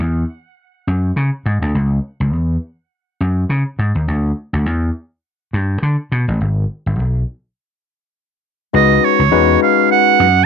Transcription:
0.00 slap bass E2
0.87 slap bass F#2
1.16 slap bass C#3
1.46 slap bass G#2
1.62 slap bass D2
1.75 slap bass C#2
2.20 slap bass C#2
2.33 slap bass E2
3.20 slap bass F#2
3.49 slap bass C#3
3.79 slap bass G#2
3.95 slap bass D#2
4.08 slap bass D2
4.53 slap bass D2
4.66 slap bass E2
5.53 slap bass G2
5.83 slap bass D3
6.12 slap bass B2
6.28 slap bass A1
6.41 slap bass G#1
6.86 slap bass G#1
6.99 slap bass B1
8.73 slap bass C#2, tine electric piano G#3 C#4 D#4 F#4 B4, oboe D#5
9.04 oboe C#5
9.19 slap bass C#2
9.31 slap bass E2, tine electric piano G#3 C#4 D#4 F#4 B4
9.63 oboe F5
9.92 oboe F#5
10.20 slap bass F#2

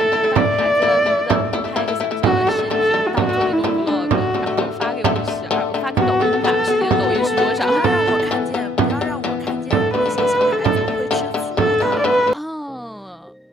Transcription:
Already playing: horsehead fiddle A4
0.01 shamisen E4
0.12 shamisen A3 E4, frame drum
0.24 shamisen A3 E4
0.35 shamisen A3 E4, horsehead fiddle D5, frame drum
0.58 shamisen A3 E4, frame drum
0.82 shamisen A3 E4, frame drum
1.06 shamisen A3 E4, frame drum
1.30 shamisen A3 E4, frame drum
1.53 shamisen A3 E4, frame drum
1.64 shamisen A3 E4
1.76 shamisen A3 E4, frame drum
1.88 shamisen A3 E4
2.00 shamisen A3 E4, frame drum
2.11 shamisen A3 E4
2.23 shamisen D3 A3, horsehead fiddle F#4, frame drum
2.47 shamisen D3 A3, horsehead fiddle A4, frame drum
2.59 shamisen D3 A3
2.70 shamisen D3 A3, horsehead fiddle A4, frame drum
2.94 shamisen D3 A3, frame drum
3.06 horsehead fiddle F#4
3.17 shamisen D3 A3, horsehead fiddle F#4, frame drum
3.29 shamisen D3 A3
3.40 shamisen D3 A3, frame drum
3.52 horsehead fiddle E4
3.64 shamisen D3 A3, frame drum
3.87 shamisen D3 A3, horsehead fiddle D4, frame drum
4.11 shamisen D3 A3, horsehead fiddle F#4, frame drum
4.34 shamisen D3 A3, frame drum
4.46 shamisen D3 A3
4.58 shamisen D3 A3, frame drum
4.81 shamisen D3 A3, frame drum
5.04 shamisen D3 A3, frame drum
5.16 shamisen D3 A3
5.28 shamisen D3 A3, frame drum
5.51 shamisen D3 A3, frame drum
5.74 shamisen D3 A3, frame drum
5.97 shamisen B3 F#4, horsehead fiddle F#4, frame drum
6.20 shamisen B3 F#4, horsehead fiddle A4, frame drum
6.33 shamisen B3 F#4
6.44 shamisen B3 F#4, horsehead fiddle A4, frame drum
6.67 shamisen B3 F#4, frame drum
6.81 horsehead fiddle F#4
6.91 shamisen B3 F#4, horsehead fiddle A4, frame drum
7.03 shamisen B3 F#4
7.15 shamisen B3 F#4, frame drum
7.19 horsehead fiddle B4
7.26 horsehead fiddle A4
7.37 shamisen B3 F#4, frame drum
7.61 shamisen B3 F#4, horsehead fiddle B4
7.84 shamisen E3 B3, horsehead fiddle A4, frame drum
8.08 shamisen E3 B3, frame drum
8.20 shamisen E3 B3
8.31 shamisen E3 B3, frame drum
8.54 shamisen E3 B3, frame drum
8.78 shamisen E3 B3, frame drum
8.90 shamisen E3 B3
9.01 shamisen E3 B3, frame drum
9.24 shamisen E3 B3, frame drum
9.47 shamisen E3 B3, frame drum
9.71 shamisen D3 A3, horsehead fiddle A4, frame drum
9.94 shamisen D3 A3, horsehead fiddle B4, frame drum
10.06 shamisen D3 A3
10.17 shamisen D3 A3, horsehead fiddle B4, frame drum
10.41 shamisen D3 A3, frame drum
10.52 horsehead fiddle A4
10.62 shamisen D3 A3, horsehead fiddle A4, frame drum
10.76 shamisen D3 A3
10.88 shamisen D3 A3, frame drum
11.11 shamisen D3 A3, frame drum
11.34 shamisen D3 A3, frame drum
11.57 shamisen D3 A3, horsehead fiddle A4, frame drum
11.80 shamisen D3 A3, horsehead fiddle B4, frame drum
11.92 shamisen D3 A3
11.98 horsehead fiddle D5
12.04 shamisen D3 A3, horsehead fiddle B4, frame drum
12.27 shamisen D3 A3, frame drum

